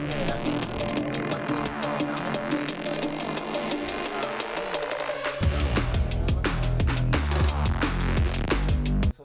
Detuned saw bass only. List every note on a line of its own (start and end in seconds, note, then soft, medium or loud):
0.00 0.27 D2 medium
0.28 1.64 E1 loud
1.66 2.16 D2 loud
2.17 2.67 F1 loud
2.68 3.01 F1 loud
3.03 4.39 G1 loud
4.40 5.08 A1 loud
5.43 5.76 D2 loud
7.14 7.64 D2 medium
7.66 8.16 F1 loud